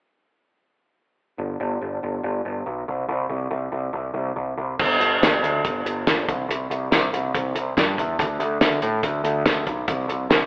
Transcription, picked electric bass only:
1.38 1.55 G1 medium
1.60 1.77 G1 medium
1.81 1.98 G1 medium
2.03 2.19 G1 medium
2.23 2.40 G1 medium
2.45 2.62 G1 medium
2.66 2.83 B1 medium
2.88 3.05 C2 medium
3.09 3.25 C2 medium
3.30 3.46 C2 medium
3.51 3.68 C2 medium
3.72 3.89 C2 medium
3.93 4.10 C2 medium
4.14 4.31 C2 medium
4.36 4.53 C2 medium
4.58 4.74 C2 medium
4.79 4.97 G1 medium
4.99 5.18 G1 medium
5.22 5.39 G1 medium
5.43 5.61 D2 medium
5.65 5.82 G1 medium
5.85 6.03 G1 medium
6.08 6.25 G1 medium
6.28 6.46 C2 medium
6.49 6.67 C2 medium
6.70 6.88 C2 medium
6.91 7.09 C2 medium
7.13 7.31 C2 medium
7.35 7.52 C2 medium
7.55 7.73 C2 medium
7.77 7.95 G2 medium
7.98 8.16 E2 medium
8.19 8.37 D2 medium
8.39 8.58 D2 medium
8.61 8.79 D2 medium
8.82 9.00 A2 medium
9.03 9.21 D2 medium
9.24 9.42 D2 medium
9.67 9.85 B1 medium
9.88 10.06 C2 medium
10.08 10.27 C2 medium
10.29 10.46 C2 medium

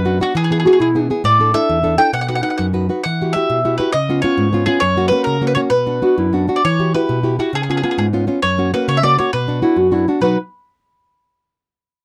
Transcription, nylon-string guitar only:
0.00 0.20 F#2 medium
0.05 0.19 B3 medium
0.05 0.20 D4 soft
0.05 0.20 F#4 medium
0.20 0.32 B3 soft
0.20 0.33 D4 soft
0.20 0.32 F#4 medium
0.35 0.64 E3 medium
0.51 0.64 B3 soft
0.51 0.65 E4 soft
0.51 0.66 G#4 soft
0.66 0.89 B3 medium
0.66 0.90 E4 soft
0.66 0.90 G#4 medium
0.80 1.09 B2 medium
0.95 1.09 B3 soft
0.95 1.09 E4 soft
0.95 1.10 G#4 medium
1.10 1.21 B3 medium
1.10 1.21 E4 soft
1.10 1.22 G#4 medium
1.24 1.53 A2 medium
1.39 1.53 D4 soft
1.39 1.53 E4 soft
1.39 1.53 A4 medium
1.54 1.77 D4 soft
1.54 1.78 E4 soft
1.54 1.78 A4 medium
1.69 1.98 E2 medium
1.83 1.97 D4 soft
1.83 1.97 E4 soft
1.83 1.97 A4 medium
1.98 2.10 D4 soft
1.98 2.10 E4 soft
1.98 2.10 A4 soft
2.13 2.42 B2 medium
2.29 2.41 D#4 soft
2.29 2.42 F#4 soft
2.29 2.42 B4 soft
2.43 2.67 D#4 soft
2.43 2.68 F#4 soft
2.43 2.68 B4 soft
2.59 2.88 F#2 medium
2.73 2.88 D#4 soft
2.73 2.88 F#4 soft
2.73 2.89 B4 medium
2.89 3.01 D#4 soft
2.89 3.01 F#4 soft
2.89 3.02 B4 soft
3.06 3.34 E3 medium
3.21 3.34 E4 soft
3.21 3.34 F#4 soft
3.21 3.35 G4 soft
3.35 3.59 E4 medium
3.35 3.59 F#4 soft
3.35 3.59 G4 medium
3.50 3.78 B2 medium
3.65 3.78 E4 soft
3.65 3.78 F#4 soft
3.65 3.78 G4 medium
3.79 3.91 E4 soft
3.79 3.91 F#4 soft
3.79 3.91 G4 medium
3.94 4.23 C#3 medium
4.09 4.23 B3 soft
4.09 4.23 C#4 soft
4.09 4.23 F4 medium
4.24 4.47 B3 soft
4.24 4.48 C#4 medium
4.24 4.48 F4 medium
4.38 4.66 G#2 medium
4.53 4.65 B3 medium
4.53 4.66 C#4 soft
4.53 4.66 F4 medium
4.67 4.79 B3 medium
4.67 4.79 C#4 medium
4.67 4.79 F4 medium
4.82 5.11 F#2 medium
4.96 5.10 A#3 soft
4.96 5.10 C#4 soft
4.96 5.11 F#4 medium
5.11 5.36 A#3 medium
5.11 5.36 C#4 medium
5.11 5.36 F#4 medium
5.27 5.56 C#3 medium
5.42 5.55 A#3 soft
5.42 5.55 C#4 soft
5.42 5.55 F#4 soft
5.56 5.68 A#3 medium
5.56 5.68 C#4 soft
5.56 5.69 F#4 medium
5.70 6.01 B2 medium
5.86 6.01 B3 soft
5.86 6.01 D4 soft
5.86 6.01 F#4 soft
6.02 6.27 B3 medium
6.02 6.27 D4 medium
6.02 6.27 F#4 medium
6.18 6.47 F#2 medium
6.33 6.46 B3 soft
6.33 6.47 D4 soft
6.33 6.48 F#4 soft
6.48 6.60 B3 soft
6.48 6.60 D4 soft
6.48 6.61 F#4 medium
6.65 6.94 E3 medium
6.79 6.94 E4 soft
6.79 6.94 F#4 soft
6.79 6.94 G4 medium
6.95 7.19 E4 soft
6.95 7.19 F#4 soft
6.95 7.19 G4 medium
7.09 7.38 B2 medium
7.23 7.38 E4 soft
7.23 7.38 F#4 soft
7.23 7.38 G4 medium
7.39 7.50 E4 soft
7.39 7.51 F#4 soft
7.39 7.51 G4 medium
7.53 7.82 C#3 medium
7.69 7.82 B3 soft
7.69 7.83 C#4 soft
7.69 7.83 F4 soft
7.84 8.07 B3 medium
7.84 8.07 C#4 soft
7.84 8.08 F4 soft
7.98 8.27 G#2 medium
8.13 8.26 B3 soft
8.13 8.27 C#4 soft
8.13 8.26 F4 medium
8.27 8.39 B3 medium
8.27 8.39 C#4 medium
8.27 8.39 F4 medium
8.43 8.71 F#2 medium
8.58 8.72 A#3 soft
8.58 8.72 C#4 soft
8.58 8.73 F#4 soft
8.74 8.97 A#3 medium
8.74 8.97 C#4 medium
8.74 8.97 F#4 medium
8.88 9.17 C#3 medium
9.03 9.17 A#3 soft
9.03 9.18 C#4 medium
9.03 9.19 F#4 soft
9.18 9.29 A#3 soft
9.18 9.30 C#4 soft
9.18 9.30 F#4 medium
9.33 9.62 B2 medium
9.48 9.61 B3 soft
9.48 9.61 D4 soft
9.48 9.61 F#4 soft
9.62 9.86 B3 soft
9.62 9.86 D4 soft
9.62 9.86 F#4 medium
9.76 10.06 F#2 medium
9.91 10.06 B3 soft
9.91 10.07 D4 soft
9.91 10.07 F#4 soft
10.08 10.19 B3 soft
10.08 10.20 D4 soft
10.08 10.20 F#4 soft
10.21 10.36 B2 soft
10.21 10.36 F#3 soft
10.21 10.36 B3 medium
10.21 10.37 D#4 soft
10.21 10.37 F#4 medium

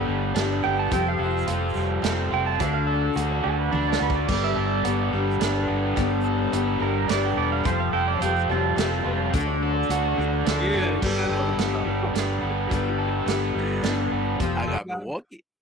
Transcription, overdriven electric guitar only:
0.00 0.62 B3 medium
0.00 1.18 A4 medium
0.07 0.92 G3 medium
0.34 0.91 D4 medium
0.63 0.92 B3 medium
0.92 2.32 F3 medium
1.19 2.87 A4 medium
1.46 2.30 F4 medium
1.75 2.59 G3 medium
2.02 2.59 C4 medium
2.31 2.60 F4 medium
2.60 3.42 D3 medium
2.87 4.31 A4 medium
3.15 3.98 F#4 medium
3.43 4.28 D3 medium
3.72 5.40 D4 medium
3.99 4.28 F#4 medium
4.28 5.12 G3 medium
4.56 5.99 A4 medium
4.84 5.67 B3 medium
5.13 5.95 G3 medium
5.40 6.81 D4 medium
5.68 6.51 B3 medium
5.96 6.78 G3 medium
6.24 7.93 A4 medium
6.52 7.37 B3 medium
6.79 7.64 G3 medium
7.08 7.65 D4 medium
7.38 7.65 B3 medium
7.66 9.06 F3 medium
7.93 9.62 A4 medium
8.21 9.04 F4 medium
8.49 9.33 G3 medium
8.78 9.34 C4 medium
9.05 9.33 F4 medium
9.34 10.16 D3 medium
9.62 11.02 A4 medium
9.91 10.73 F#4 medium
10.18 11.01 D3 medium
10.46 11.02 D4 medium
10.74 11.02 F#4 medium
11.02 11.86 G3 medium
11.30 12.73 A4 medium
11.59 12.40 B3 medium
11.86 12.70 G3 medium
12.14 13.55 D4 medium
12.42 13.25 B3 medium
12.70 13.53 G3 medium
12.99 14.68 A4 medium
13.26 14.11 B3 medium
13.55 14.39 G3 medium
13.83 14.39 D4 medium
14.12 14.40 B3 medium
14.40 14.79 F3 medium
14.68 14.79 A4 medium

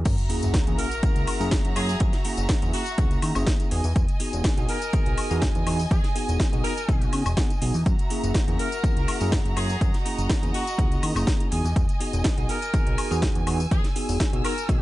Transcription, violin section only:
0.06 3.68 F#4 medium
0.06 3.68 E5 medium
0.06 3.68 A#5 medium
3.72 7.82 D#5 medium
3.72 7.82 G#5 medium
7.86 11.48 F#4 medium
7.86 9.79 E5 medium
7.86 11.48 A#5 medium
9.82 11.50 D#5 medium
11.52 13.45 D#5 medium
11.52 14.82 G#5 medium
13.47 14.82 E6 medium

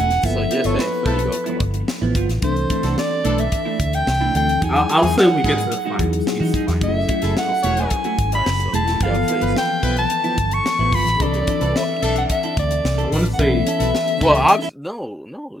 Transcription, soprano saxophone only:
0.00 0.27 F#5 medium
0.25 0.67 E5 medium
0.66 0.81 C#5 medium
0.79 1.61 B4 medium
2.44 2.94 C5 medium
2.98 3.41 D5 medium
3.39 3.96 E5 medium
3.95 4.35 G5 loud
4.36 4.66 G5 loud
4.64 5.04 G#5 medium
5.05 5.17 G#5 medium
5.19 5.96 F#5 medium
6.83 7.33 E5 medium
7.38 7.81 F#5 medium
7.80 8.33 G#5 medium
8.35 8.72 B5 medium
8.75 9.04 A5 medium
9.03 9.57 F5 medium
9.58 9.95 G5 medium
9.98 10.55 A5 medium
10.54 10.96 C#6 loud
10.95 11.24 B5 loud
11.22 11.79 D5 medium
11.77 12.17 E5 medium
12.18 12.24 F#5 medium
12.32 12.56 E5 medium
12.59 13.09 D5 medium
13.33 13.41 F#5 medium
13.40 14.70 E5 loud

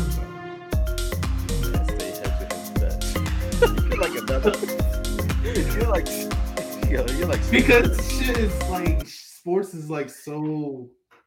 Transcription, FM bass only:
0.00 0.22 A#1 medium
0.73 1.08 F1 loud
1.12 1.45 F2 loud
1.49 1.84 F1 medium
1.88 1.97 D#1 medium
2.25 2.36 F1 medium
2.76 3.11 F1 loud
3.15 3.48 F2 loud
3.52 3.87 F1 medium
3.92 4.01 D#1 medium
4.29 4.40 F1 medium
4.79 5.14 F1 loud
5.19 5.52 F2 medium
5.55 5.91 F1 medium
5.95 6.04 D#1 medium
6.32 6.43 F1 medium
6.83 7.18 F1 loud
7.22 7.55 F2 loud
7.59 7.94 F1 medium
7.99 8.32 F1 medium
8.35 8.70 C2 loud
8.86 9.03 C2 loud

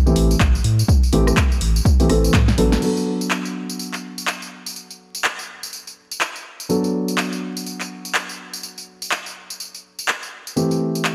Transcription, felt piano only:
0.06 0.32 E3 medium
0.06 0.32 A3 medium
0.06 0.32 C4 medium
0.06 0.32 G4 medium
1.13 1.30 E3 medium
1.13 1.30 A3 medium
1.13 1.30 C4 medium
1.13 1.30 G4 loud
2.00 2.08 E3 medium
2.00 2.08 A3 medium
2.00 2.08 C4 medium
2.00 2.08 G4 medium
2.10 2.36 E3 medium
2.10 2.36 A3 medium
2.10 2.36 C4 medium
2.10 2.36 A4 loud
2.58 2.81 F#3 medium
2.58 2.81 B3 medium
2.58 2.81 D4 medium
2.58 2.81 A4 medium
2.82 6.67 F#3 medium
2.82 6.67 B3 medium
2.82 6.67 D4 medium
2.82 6.67 A4 medium
6.69 10.54 F#3 medium
6.69 10.54 B3 medium
6.69 10.54 D4 medium
6.69 10.54 A4 medium
10.56 11.14 E3 medium
10.56 11.14 A3 medium
10.56 11.14 C4 medium
10.56 11.14 G4 medium

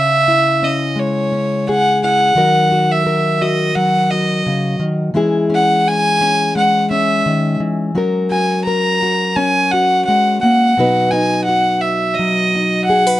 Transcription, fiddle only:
0.00 0.66 E5 loud
0.64 1.01 D#5 medium
0.99 1.67 C#5 medium
1.69 2.00 F#5 loud
2.03 2.93 F#5 loud
2.92 3.43 E5 medium
3.41 3.77 D#5 medium
3.75 4.12 F#5 loud
4.10 4.80 D#5 medium
5.55 5.89 F#5 loud
5.88 6.56 G#5 loud
6.57 6.88 F#5 loud
6.91 7.56 E5 medium
8.30 8.63 G#5 medium
8.65 9.37 A#5 loud
9.36 9.73 G#5 loud
9.71 10.04 F#5 loud
10.05 10.38 F#5 medium
10.41 11.12 F#5 loud
11.11 11.44 G#5 medium
11.44 11.82 F#5 loud
11.81 12.16 E5 medium
12.15 12.84 D#5 medium
12.85 13.19 F#5 loud

